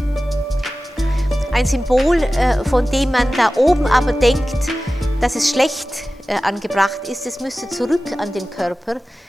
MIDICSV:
0, 0, Header, 1, 4, 480
1, 0, Start_track
1, 0, Tempo, 674157
1, 1895, Time_signature, 4, 2, 24, 8
1, 6207, End_track
2, 0, Start_track
2, 0, Title_t, "Nylon-string guitar"
2, 0, Program_c, 0, 24
2, 0, Note_on_c, 0, 62, 86
2, 98, Note_off_c, 0, 62, 0
2, 113, Note_on_c, 0, 74, 78
2, 579, Note_off_c, 0, 74, 0
2, 695, Note_on_c, 0, 64, 81
2, 825, Note_off_c, 0, 64, 0
2, 934, Note_on_c, 0, 74, 105
2, 1065, Note_off_c, 0, 74, 0
2, 1551, Note_on_c, 0, 67, 78
2, 1644, Note_off_c, 0, 67, 0
2, 1653, Note_on_c, 0, 65, 75
2, 1883, Note_off_c, 0, 65, 0
2, 1891, Note_on_c, 0, 62, 88
2, 2023, Note_off_c, 0, 62, 0
2, 2267, Note_on_c, 0, 60, 99
2, 2362, Note_off_c, 0, 60, 0
2, 2371, Note_on_c, 0, 65, 81
2, 2451, Note_off_c, 0, 65, 0
2, 2613, Note_on_c, 0, 62, 96
2, 2737, Note_off_c, 0, 62, 0
2, 2747, Note_on_c, 0, 69, 108
2, 2842, Note_off_c, 0, 69, 0
2, 2850, Note_on_c, 0, 62, 88
2, 2983, Note_off_c, 0, 62, 0
2, 3088, Note_on_c, 0, 60, 101
2, 3222, Note_off_c, 0, 60, 0
2, 3224, Note_on_c, 0, 74, 78
2, 3325, Note_off_c, 0, 74, 0
2, 3328, Note_on_c, 0, 64, 82
2, 3410, Note_off_c, 0, 64, 0
2, 3567, Note_on_c, 0, 69, 101
2, 3649, Note_off_c, 0, 69, 0
2, 3807, Note_on_c, 0, 62, 71
2, 3935, Note_off_c, 0, 62, 0
2, 3947, Note_on_c, 0, 74, 65
2, 4416, Note_off_c, 0, 74, 0
2, 4528, Note_on_c, 0, 64, 64
2, 4662, Note_off_c, 0, 64, 0
2, 4770, Note_on_c, 0, 74, 94
2, 4903, Note_off_c, 0, 74, 0
2, 5391, Note_on_c, 0, 67, 65
2, 5484, Note_off_c, 0, 67, 0
2, 5491, Note_on_c, 0, 65, 67
2, 5723, Note_off_c, 0, 65, 0
2, 5733, Note_on_c, 0, 62, 75
2, 5865, Note_off_c, 0, 62, 0
2, 6108, Note_on_c, 0, 60, 91
2, 6203, Note_off_c, 0, 60, 0
2, 6207, End_track
3, 0, Start_track
3, 0, Title_t, "Analog synth bass"
3, 0, Program_c, 1, 38
3, 0, Note_on_c, 1, 31, 90
3, 290, Note_off_c, 1, 31, 0
3, 356, Note_on_c, 1, 29, 93
3, 428, Note_off_c, 1, 29, 0
3, 700, Note_on_c, 1, 31, 100
3, 1013, Note_off_c, 1, 31, 0
3, 1077, Note_on_c, 1, 31, 81
3, 1236, Note_off_c, 1, 31, 0
3, 1317, Note_on_c, 1, 26, 101
3, 1659, Note_on_c, 1, 31, 94
3, 1669, Note_off_c, 1, 26, 0
3, 1838, Note_off_c, 1, 31, 0
3, 1895, Note_on_c, 1, 31, 96
3, 2210, Note_off_c, 1, 31, 0
3, 2273, Note_on_c, 1, 29, 83
3, 2346, Note_off_c, 1, 29, 0
3, 2615, Note_on_c, 1, 31, 98
3, 2930, Note_off_c, 1, 31, 0
3, 2993, Note_on_c, 1, 31, 81
3, 3155, Note_off_c, 1, 31, 0
3, 3230, Note_on_c, 1, 31, 84
3, 3305, Note_off_c, 1, 31, 0
3, 3572, Note_on_c, 1, 31, 93
3, 3755, Note_off_c, 1, 31, 0
3, 6207, End_track
4, 0, Start_track
4, 0, Title_t, "Drums"
4, 122, Note_on_c, 9, 69, 29
4, 194, Note_off_c, 9, 69, 0
4, 224, Note_on_c, 9, 69, 78
4, 295, Note_off_c, 9, 69, 0
4, 361, Note_on_c, 9, 69, 32
4, 432, Note_off_c, 9, 69, 0
4, 460, Note_on_c, 9, 39, 94
4, 465, Note_on_c, 9, 69, 43
4, 531, Note_off_c, 9, 39, 0
4, 537, Note_off_c, 9, 69, 0
4, 601, Note_on_c, 9, 69, 31
4, 673, Note_off_c, 9, 69, 0
4, 706, Note_on_c, 9, 69, 77
4, 777, Note_off_c, 9, 69, 0
4, 841, Note_on_c, 9, 69, 32
4, 913, Note_off_c, 9, 69, 0
4, 946, Note_on_c, 9, 69, 42
4, 1017, Note_off_c, 9, 69, 0
4, 1174, Note_on_c, 9, 36, 100
4, 1182, Note_on_c, 9, 69, 77
4, 1246, Note_off_c, 9, 36, 0
4, 1253, Note_off_c, 9, 69, 0
4, 1321, Note_on_c, 9, 69, 33
4, 1392, Note_off_c, 9, 69, 0
4, 1414, Note_on_c, 9, 39, 101
4, 1419, Note_on_c, 9, 69, 45
4, 1485, Note_off_c, 9, 39, 0
4, 1491, Note_off_c, 9, 69, 0
4, 1559, Note_on_c, 9, 69, 29
4, 1630, Note_off_c, 9, 69, 0
4, 1659, Note_on_c, 9, 69, 76
4, 1731, Note_off_c, 9, 69, 0
4, 1797, Note_on_c, 9, 69, 32
4, 1868, Note_off_c, 9, 69, 0
4, 1894, Note_on_c, 9, 36, 115
4, 1900, Note_on_c, 9, 69, 43
4, 1965, Note_off_c, 9, 36, 0
4, 1971, Note_off_c, 9, 69, 0
4, 2038, Note_on_c, 9, 69, 30
4, 2110, Note_off_c, 9, 69, 0
4, 2140, Note_on_c, 9, 69, 76
4, 2212, Note_off_c, 9, 69, 0
4, 2279, Note_on_c, 9, 69, 33
4, 2350, Note_off_c, 9, 69, 0
4, 2377, Note_on_c, 9, 39, 101
4, 2382, Note_on_c, 9, 69, 44
4, 2448, Note_off_c, 9, 39, 0
4, 2453, Note_off_c, 9, 69, 0
4, 2520, Note_on_c, 9, 69, 31
4, 2591, Note_off_c, 9, 69, 0
4, 2618, Note_on_c, 9, 69, 77
4, 2689, Note_off_c, 9, 69, 0
4, 2756, Note_on_c, 9, 69, 35
4, 2827, Note_off_c, 9, 69, 0
4, 2857, Note_on_c, 9, 69, 41
4, 2928, Note_off_c, 9, 69, 0
4, 2998, Note_on_c, 9, 69, 29
4, 3070, Note_off_c, 9, 69, 0
4, 3093, Note_on_c, 9, 36, 99
4, 3099, Note_on_c, 9, 69, 79
4, 3164, Note_off_c, 9, 36, 0
4, 3170, Note_off_c, 9, 69, 0
4, 3230, Note_on_c, 9, 36, 62
4, 3238, Note_on_c, 9, 69, 34
4, 3301, Note_off_c, 9, 36, 0
4, 3310, Note_off_c, 9, 69, 0
4, 3336, Note_on_c, 9, 39, 111
4, 3342, Note_on_c, 9, 69, 46
4, 3408, Note_off_c, 9, 39, 0
4, 3413, Note_off_c, 9, 69, 0
4, 3470, Note_on_c, 9, 36, 103
4, 3476, Note_on_c, 9, 69, 30
4, 3541, Note_off_c, 9, 36, 0
4, 3547, Note_off_c, 9, 69, 0
4, 3572, Note_on_c, 9, 36, 62
4, 3577, Note_on_c, 9, 69, 75
4, 3643, Note_off_c, 9, 36, 0
4, 3648, Note_off_c, 9, 69, 0
4, 3715, Note_on_c, 9, 69, 31
4, 3786, Note_off_c, 9, 69, 0
4, 3817, Note_on_c, 9, 69, 39
4, 3888, Note_off_c, 9, 69, 0
4, 3953, Note_on_c, 9, 69, 28
4, 4024, Note_off_c, 9, 69, 0
4, 4055, Note_on_c, 9, 69, 66
4, 4127, Note_off_c, 9, 69, 0
4, 4192, Note_on_c, 9, 69, 30
4, 4263, Note_off_c, 9, 69, 0
4, 4295, Note_on_c, 9, 69, 37
4, 4366, Note_off_c, 9, 69, 0
4, 4433, Note_on_c, 9, 69, 29
4, 4505, Note_off_c, 9, 69, 0
4, 4534, Note_on_c, 9, 69, 65
4, 4605, Note_off_c, 9, 69, 0
4, 4674, Note_on_c, 9, 69, 30
4, 4745, Note_off_c, 9, 69, 0
4, 4779, Note_on_c, 9, 69, 38
4, 4850, Note_off_c, 9, 69, 0
4, 5020, Note_on_c, 9, 69, 71
4, 5091, Note_off_c, 9, 69, 0
4, 5157, Note_on_c, 9, 69, 28
4, 5228, Note_off_c, 9, 69, 0
4, 5262, Note_on_c, 9, 69, 41
4, 5333, Note_off_c, 9, 69, 0
4, 5397, Note_on_c, 9, 69, 26
4, 5468, Note_off_c, 9, 69, 0
4, 5499, Note_on_c, 9, 69, 63
4, 5570, Note_off_c, 9, 69, 0
4, 5638, Note_on_c, 9, 69, 27
4, 5709, Note_off_c, 9, 69, 0
4, 5739, Note_on_c, 9, 69, 40
4, 5810, Note_off_c, 9, 69, 0
4, 5876, Note_on_c, 9, 69, 28
4, 5947, Note_off_c, 9, 69, 0
4, 5978, Note_on_c, 9, 69, 73
4, 6049, Note_off_c, 9, 69, 0
4, 6115, Note_on_c, 9, 69, 30
4, 6186, Note_off_c, 9, 69, 0
4, 6207, End_track
0, 0, End_of_file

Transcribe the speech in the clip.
ein Symbol, äh, von dem man da oben aber denkt, dass es schlecht äh, angebracht ist, es müsste zurück an den Körper.